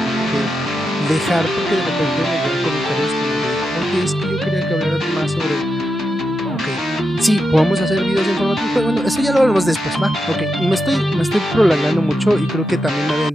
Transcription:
Already playing: A3 A4
0.07 F2 C3 F3
0.27 F2 C3 F3
0.46 F2 C3 F3
0.66 G2 D3 G3
0.86 G2 D3 G3
1.06 G2 D3 G3
1.26 G2 D3 G3 F4 F5
1.46 F2 C3 F3 G4 G5
1.66 F2 C3 F3 F4 F5
1.85 F2 C3 F3 D4 D5
2.05 F2 C3 F3
2.24 C3 G3 C4 E4 E5
2.44 C3 G3 C4 F4 F5
2.64 C3 G3 C4 G4 G5
2.84 C3 G3 C4 A4 A5
3.03 D3 A3 D4
3.23 D3 A3 D4
3.42 D3 A3 D4
3.63 D3 A3 D4
3.82 G2 D3 G3 F4
4.02 G2 D3 G4
4.22 G2 D3 A#4
4.42 G2 D3 D5
4.62 G2 D3
4.81 G2 D3 A#4
5.00 G2 D3 G3 F4
5.21 G2 D3 G4
5.40 C3 G3 C4 E4
5.60 C3 G3
5.80 C3 G3
5.99 C3 G3
6.19 C3 G3
6.39 C3 G3
6.59 C3 G3 C4
6.78 D#3 A#3 D#4
6.98 D#3 A#3 F4
7.18 D#3 A#3 G4
7.38 D#3 A#3 A#4
7.57 D#3 A#3 D5
7.77 D#3 A#3
7.97 D#3 A#3 A#4
8.17 D#3 A#3 D#4 F4
8.37 D#3 A#3 G4
8.57 D3 A3 D4
8.77 D3 A3
8.97 D3 A3
9.16 D3 A3
9.36 D3 A3
9.56 D3 A3
9.75 D3 A3 D4
9.95 D3 A3 C6
10.15 G2 D3 G3 F5
10.34 G2 D3 D5
10.54 G2 D3 F5
10.73 G2 D3 D5
10.92 G2 D3 G4
11.12 G2 D3 F4
11.31 G2 D3 G3 G4
11.51 G2 D3 F4
11.71 C3 G3 C4 G4
11.91 C3 G3
12.11 C3 G3
12.31 C3 G3
12.49 C3 G3
12.70 C3 G3
12.89 C3 G3 C4
13.09 D#3 A#3 D#4 C6

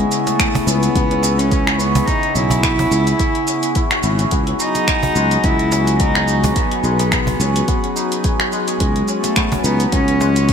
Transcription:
Already playing: C#3 G#3 B3 C#4 E4 G#4 C#5
0.12 C#5, shaker
0.27 A3 G#4, cajon slap, closed hi-hat, shaker
0.40 finger snap, kick, closed hi-hat, shaker
0.55 cajon bass, cajon slap, closed hi-hat
0.67 C#2 B3 C#4, shaker
0.83 closed hi-hat, shaker
0.95 C#2 B3, kick, closed hi-hat, shaker
1.11 C#4, closed hi-hat
1.23 E4, cajon slap, shaker
1.38 C#4, closed hi-hat, shaker
1.51 G#4, kick, closed hi-hat, shaker
1.67 finger snap
1.78 B3 C#5, shaker
1.95 G#4, cajon bass, cajon slap, closed hi-hat, shaker
2.06 D#4, kick, closed hi-hat, shaker
2.23 closed hi-hat
2.34 B1 C#4 E4, shaker
2.50 cajon bass, cajon slap, closed hi-hat, shaker
2.63 B3, finger snap, kick, closed hi-hat, shaker
2.79 C#4, cajon bass, closed hi-hat
2.91 C#2 E4, shaker
3.07 closed hi-hat, shaker
3.19 G#4, kick, closed hi-hat, shaker
3.35 closed hi-hat
3.47 C#4, shaker
3.63 closed hi-hat, shaker
3.75 E4, kick, closed hi-hat, shaker
3.91 F#4, finger snap, closed hi-hat
4.03 G#1 E4, shaker
4.19 C#4, closed hi-hat, shaker
4.31 C#2 F#3 B3 F#4 G#4, kick, closed hi-hat, shaker
4.47 C#4, closed hi-hat
4.60 D#4, shaker
4.75 cajon slap, closed hi-hat, shaker
4.88 G#4, finger snap, kick, closed hi-hat, shaker
5.02 cajon bass, cajon slap, closed hi-hat
5.16 C#2 G#3, shaker
5.31 G#4, closed hi-hat, shaker
5.44 C#2 E4, kick, closed hi-hat, shaker
5.59 closed hi-hat
5.72 C#4, cajon slap, shaker
5.87 closed hi-hat, shaker
6.00 B3 D#4, kick, closed hi-hat, shaker
6.15 C#4, finger snap
6.28 D#4, shaker
6.44 cajon bass, cajon slap, closed hi-hat, shaker
6.56 B3 G#4, kick, closed hi-hat, shaker
6.71 closed hi-hat
6.84 B1 G#3, shaker
6.99 G#4, cajon slap, closed hi-hat, shaker
7.12 finger snap, kick, closed hi-hat, shaker
7.27 cajon bass, closed hi-hat
7.40 C#2 C#4, shaker
7.56 closed hi-hat, shaker
7.68 B3, kick, closed hi-hat, shaker
7.83 C#4, closed hi-hat
7.96 D#4, shaker
8.12 closed hi-hat, shaker
8.24 G#4, kick, closed hi-hat, shaker
8.40 finger snap
8.52 G#3, shaker
8.68 G#4, closed hi-hat, shaker
8.80 C#2 G#3, kick, closed hi-hat, shaker
8.96 closed hi-hat
9.08 C#4, shaker
9.24 A3, cajon slap, closed hi-hat, shaker
9.36 B3, finger snap, kick, closed hi-hat, shaker
9.52 C#4, cajon bass, cajon slap, closed hi-hat
9.64 C#2 B3 D#4, shaker
9.80 closed hi-hat, shaker
9.92 C#2 C#4 G#4, kick, closed hi-hat, shaker
10.08 closed hi-hat
10.21 G#3, cajon slap, shaker
10.36 G#4, closed hi-hat, shaker
10.49 kick, closed hi-hat, shaker

